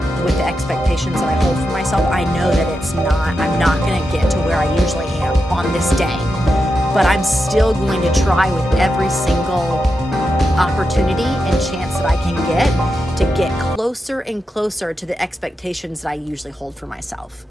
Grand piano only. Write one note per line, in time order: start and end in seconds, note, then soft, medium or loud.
0.00 2.00 D3 medium
0.00 1.13 D#3 medium
0.00 1.14 G3 medium
0.00 1.14 A#3 medium
0.00 1.14 C4 medium
0.00 0.73 F4 medium
0.00 1.15 G4 medium
1.13 1.88 D#3 medium
1.13 1.88 G3 medium
1.13 1.88 A#3 medium
1.13 1.88 C4 medium
1.13 1.42 G4 medium
1.57 1.69 C5 medium
1.70 1.84 A#4 medium
1.85 2.12 G4 medium
1.97 2.96 D#3 medium
1.97 2.97 G3 medium
1.97 2.97 A#3 medium
1.97 2.97 C4 medium
1.97 2.97 F4 medium
3.37 4.12 D#3 medium
3.37 4.12 G3 medium
3.37 3.45 A3 medium
3.37 4.12 C4 medium
3.37 4.13 D4 medium
3.44 4.16 A#3 medium
4.22 5.21 D#3 medium
4.22 5.21 G3 medium
4.22 5.21 A#3 medium
4.22 5.21 C4 medium
4.22 5.22 D4 medium
5.62 6.37 D#3 medium
5.62 6.37 G3 medium
5.62 6.37 A#3 medium
5.62 6.37 C4 medium
5.62 6.37 F4 medium
5.91 6.17 C5 medium
6.19 6.45 F5 medium
6.46 6.54 D3 medium
6.46 7.46 G3 medium
6.46 7.46 A#3 medium
6.46 7.46 C4 medium
6.46 7.46 G4 medium
6.53 7.49 D#3 medium
7.87 8.62 D#3 medium
7.87 8.62 G3 medium
7.87 8.62 A#3 medium
7.87 8.62 C4 medium
7.87 8.62 G4 medium
8.71 9.70 D#3 medium
8.71 9.71 G3 medium
8.71 9.71 A#3 medium
8.71 9.71 C4 medium
8.71 8.79 F4 medium
8.79 9.74 G4 medium
10.11 10.19 D3 medium
10.11 10.86 G3 medium
10.11 10.86 A#3 medium
10.11 10.87 C4 medium
10.11 10.87 G4 medium
10.18 10.89 D#3 medium
10.96 11.95 D#3 medium
10.96 11.95 G3 medium
10.96 11.95 A#3 medium
10.96 11.96 C4 medium
10.96 11.96 F4 medium
12.37 13.11 D#3 medium
12.37 13.11 G3 medium
12.37 13.11 A#3 medium
12.37 13.12 C4 medium
12.37 13.12 F4 medium
13.20 13.76 D#3 medium
13.20 13.76 G3 medium
13.20 13.76 A#3 medium
13.20 13.76 C4 medium
13.20 13.76 F4 medium